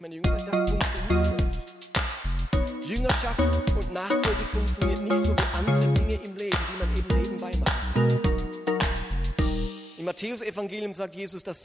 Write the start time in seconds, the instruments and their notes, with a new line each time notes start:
0.24 sub bass D#1, synth pluck F#3 F4 D#5, kick, shaker
0.39 closed hi-hat, shaker
0.53 synth pluck F#3 F4 D#5, shaker
0.67 sub bass F#1, closed hi-hat, shaker
0.81 kick, clap, shaker
0.96 sub bass D#1, closed hi-hat, shaker
1.10 sub bass D#2, synth pluck F#3 F4 D#5, shaker
1.24 closed hi-hat, shaker
1.39 sub bass D#1, kick, shaker
1.53 closed hi-hat, shaker
1.67 shaker
1.82 closed hi-hat, shaker
1.96 kick, clap, shaker
2.10 closed hi-hat, shaker
2.24 sub bass F1, shaker
2.39 closed hi-hat, shaker
2.53 sub bass D#1, synth pluck B3 D#4 C#5, kick, shaker
2.67 closed hi-hat, shaker
2.82 shaker
2.96 sub bass D#1, closed hi-hat, shaker
3.10 kick, clap, shaker
3.24 sub bass D#1, closed hi-hat, shaker
3.39 sub bass D#2, synth pluck B3 D#4 C#5, shaker
3.53 closed hi-hat, shaker
3.67 sub bass D#1, kick, shaker
3.82 closed hi-hat, shaker
3.96 shaker
4.10 synth pluck B3 D#4 C#5, closed hi-hat, shaker
4.25 sub bass D#1, kick, clap, shaker
4.39 closed hi-hat, shaker
4.53 sub bass B1, shaker
4.68 closed hi-hat, shaker
4.81 sub bass C#2, synth pluck G#3 F4 C#5, kick, shaker
4.96 closed hi-hat, shaker
5.10 synth pluck G#3 F4 C#5, shaker
5.24 sub bass D#2, closed hi-hat, shaker
5.39 kick, clap, shaker
5.53 sub bass C#2, closed hi-hat, shaker
5.67 sub bass C#3, synth pluck G#3 F4 C#5, shaker
5.81 closed hi-hat, shaker
5.96 sub bass C#2, kick, shaker
6.10 closed hi-hat, shaker
6.25 shaker
6.39 closed hi-hat, shaker
6.53 kick, clap, shaker
6.68 closed hi-hat, shaker
6.81 sub bass A#1, shaker
6.96 closed hi-hat, shaker
7.10 sub bass B1, synth pluck G#3 B3 A#4, kick, shaker
7.24 closed hi-hat, shaker
7.39 shaker
7.53 sub bass B1, closed hi-hat, shaker
7.67 kick, clap, shaker
7.81 sub bass B1, closed hi-hat, shaker
7.96 sub bass B2, synth pluck G#3 B3 A#4, shaker
8.10 closed hi-hat, shaker
8.24 sub bass D#1, synth pluck F#3 D#4 A#4, kick, shaker
8.38 closed hi-hat, shaker
8.53 shaker
8.67 synth pluck F#3 D#4 A#4, closed hi-hat, shaker
8.81 sub bass D#1, kick, clap, shaker
8.96 closed hi-hat, shaker
9.10 sub bass F1, shaker
9.24 closed hi-hat, shaker
9.39 sub bass D#1, synth pluck G3 D#4 A#4, kick, crash